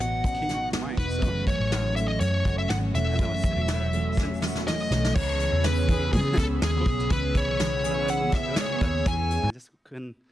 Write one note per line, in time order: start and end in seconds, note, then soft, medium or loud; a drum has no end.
0.00 0.94 A1 medium
0.00 1.23 B2 medium
0.00 0.48 F#3 medium
0.00 0.48 B3 medium
0.00 0.97 B3 medium
0.00 0.25 D#4 medium
0.00 0.48 D#4 medium
0.00 0.49 F#4 medium
0.00 0.50 F#4 medium
0.00 0.68 F#5 medium
0.00 closed hi-hat medium
0.24 0.38 C#4 medium
0.24 kick medium
0.24 closed hi-hat medium
0.38 0.73 D#4 soft
0.48 0.70 F#3 medium
0.48 0.72 B3 medium
0.48 0.73 D#4 medium
0.48 1.72 F#4 medium
0.48 0.73 F#4 medium
0.48 snare soft
0.48 closed hi-hat medium
0.72 0.96 F#3 medium
0.72 0.97 B3 medium
0.72 0.97 D#4 medium
0.72 1.28 D#4 medium
0.72 0.99 F#4 medium
0.72 snare medium
0.72 closed hi-hat medium
0.97 1.22 E1 medium
0.97 1.21 F#3 medium
0.97 1.22 B3 medium
0.97 1.28 B3 medium
0.97 1.22 D#4 medium
0.97 1.22 F#4 medium
0.97 1.44 B4 medium
0.97 kick medium
0.97 closed hi-hat medium
1.21 1.54 F#1 loud
1.21 1.46 F#2 medium
1.21 3.18 F#2 medium
1.21 1.46 C#3 medium
1.21 1.44 E3 medium
1.21 1.45 A3 medium
1.21 1.46 C#4 medium
1.21 1.47 F#4 medium
1.21 kick loud
1.21 closed hi-hat medium
1.45 1.95 E3 medium
1.45 1.95 A3 medium
1.45 1.97 C#4 medium
1.45 2.20 C#4 medium
1.45 1.97 F#4 medium
1.45 1.96 C#5 medium
1.45 kick medium
1.45 closed hi-hat medium
1.60 2.18 A1 medium
1.72 2.44 F#4 medium
1.72 snare loud
1.72 closed hi-hat medium
1.95 2.45 E3 medium
1.95 2.94 A3 medium
1.95 2.45 A3 medium
1.95 2.47 C#4 medium
1.95 2.46 F#4 medium
1.95 2.08 E5 medium
1.95 closed hi-hat medium
2.08 2.20 D#5 medium
2.20 2.42 F#2 loud
2.20 2.70 C#4 medium
2.20 2.55 C#5 medium
2.20 closed hi-hat medium
2.45 2.66 F#1 medium
2.45 2.68 E3 medium
2.45 2.69 A3 medium
2.45 2.70 C#4 medium
2.45 3.68 F#4 medium
2.45 2.71 F#4 medium
2.45 kick medium
2.45 closed hi-hat medium
2.58 2.71 E5 medium
2.69 2.91 G#1 medium
2.69 2.93 E3 soft
2.69 2.94 A3 medium
2.69 3.43 C#4 medium
2.69 2.95 C#4 medium
2.69 2.76 F#5 medium
2.69 snare loud
2.69 closed hi-hat medium
2.94 3.19 E1 medium
2.94 3.19 E3 medium
2.94 3.92 A3 medium
2.94 3.19 A3 medium
2.94 3.20 C#4 medium
2.94 3.20 F#4 medium
2.94 4.62 E5 medium
2.94 closed hi-hat medium
3.19 3.50 F#1 loud
3.19 5.15 F#2 medium
3.19 3.44 F#2 medium
3.19 3.44 C#3 medium
3.19 3.42 E3 medium
3.19 3.43 A3 medium
3.19 3.44 C#4 medium
3.19 3.45 F#4 medium
3.19 kick loud
3.19 closed hi-hat medium
3.43 3.92 E3 medium
3.43 3.93 A3 medium
3.43 4.19 C#4 medium
3.43 3.94 C#4 medium
3.43 3.94 F#4 medium
3.43 kick medium
3.43 closed hi-hat medium
3.56 4.87 E1 medium
3.68 3.81 E4 medium
3.68 snare loud
3.68 closed hi-hat loud
3.81 4.42 F#4 medium
3.92 4.41 E3 medium
3.92 4.91 A3 medium
3.92 4.42 A3 medium
3.92 4.44 C#4 medium
3.92 4.43 F#4 medium
3.92 closed hi-hat medium
4.17 4.67 C#4 medium
4.17 kick medium
4.17 snare medium
4.42 4.64 E3 medium
4.42 4.65 A3 medium
4.42 4.67 C#4 medium
4.42 5.20 F#4 medium
4.42 4.67 F#4 medium
4.42 snare medium
4.55 snare medium
4.65 4.88 E3 medium
4.65 4.90 A3 medium
4.65 5.41 C#4 medium
4.65 4.91 C#4 medium
4.65 4.92 F#4 medium
4.65 5.15 D#5 medium
4.65 snare medium
4.90 5.11 B1 medium
4.90 5.12 E3 medium
4.90 5.15 A3 medium
4.90 5.21 A3 medium
4.90 5.15 C#4 medium
4.90 5.16 F#4 medium
4.90 snare medium
5.04 snare medium
5.14 5.47 C#2 loud
5.14 7.10 C#3 medium
5.14 5.63 E3 medium
5.14 5.64 B3 medium
5.14 5.65 C#4 medium
5.14 5.66 G#4 medium
5.14 9.50 C#5 medium
5.14 5.66 C#5 medium
5.14 9.03 B5 medium
5.14 9.50 E6 medium
5.14 kick loud
5.14 crash loud
5.40 6.13 C#4 medium
5.40 closed hi-hat medium
5.52 6.10 E2 medium
5.63 5.85 E3 medium
5.63 5.87 B3 medium
5.63 6.37 B3 medium
5.63 5.88 C#4 medium
5.63 5.89 G#4 medium
5.63 6.12 B4 medium
5.63 snare loud
5.63 closed hi-hat loud
5.86 6.24 E3 medium
5.86 6.25 B3 medium
5.86 6.25 C#4 medium
5.86 6.62 G#4 medium
5.86 6.23 G#4 medium
5.86 kick medium
5.86 closed hi-hat medium
6.13 6.34 C#3 loud
6.13 7.34 C#4 medium
6.13 6.38 G#4 medium
6.13 kick medium
6.13 closed hi-hat medium
6.25 6.76 B3 soft
6.25 6.75 C#4 medium
6.25 6.73 G#4 medium
6.37 6.58 C#2 loud
6.37 6.86 B3 medium
6.37 6.45 A4 medium
6.37 kick medium
6.37 snare soft
6.37 closed hi-hat medium
6.62 6.83 D#2 loud
6.62 7.83 G#4 medium
6.62 7.12 G#4 medium
6.62 snare loud
6.62 closed hi-hat loud
6.73 7.10 B3 soft
6.73 7.11 C#4 medium
6.73 7.10 G#4 medium
6.86 7.07 B1 medium
6.86 7.59 B3 medium
6.86 kick medium
6.86 closed hi-hat medium
7.10 7.48 C#2 loud
7.10 9.06 C#3 medium
7.10 7.59 E3 medium
7.10 7.60 B3 medium
7.10 7.61 C#4 medium
7.10 7.62 G#4 medium
7.10 7.37 B4 medium
7.10 kick loud
7.10 closed hi-hat medium
7.34 8.08 C#4 medium
7.34 8.12 C#5 loud
7.34 kick medium
7.34 closed hi-hat medium
7.48 8.78 B1 loud
7.59 7.84 E3 medium
7.59 8.33 B3 medium
7.59 7.84 B3 medium
7.59 7.85 C#4 medium
7.59 7.85 G#4 medium
7.59 snare loud
7.59 closed hi-hat loud
7.84 8.21 E3 medium
7.84 8.21 B3 medium
7.84 8.21 C#4 medium
7.84 8.58 G#4 medium
7.84 8.20 G#4 medium
7.84 closed hi-hat medium
8.08 9.31 C#4 medium
8.08 8.34 F#5 loud
8.08 closed hi-hat medium
8.21 8.73 B3 soft
8.21 8.72 C#4 soft
8.21 8.70 G#4 medium
8.32 8.82 B3 medium
8.32 8.58 E5 medium
8.32 kick loud
8.32 snare soft
8.32 closed hi-hat medium
8.56 9.31 G#4 medium
8.56 9.08 C#5 medium
8.56 snare loud
8.56 closed hi-hat loud
8.70 9.07 B3 soft
8.70 9.07 C#4 soft
8.70 9.07 G#4 medium
8.81 9.02 D#2 medium
8.81 9.50 B3 medium
8.81 kick medium
8.81 closed hi-hat medium
9.06 9.37 E2 loud
9.06 9.50 E3 loud
9.06 9.50 E3 medium
9.06 9.50 B3 medium
9.06 9.50 C#4 medium
9.06 9.50 G#5 medium
9.06 9.50 G#5 loud
9.06 kick loud
9.06 closed hi-hat medium
9.10 9.50 G#4 medium
9.30 9.50 G#4 medium
9.30 closed hi-hat medium
9.43 9.50 G#2 loud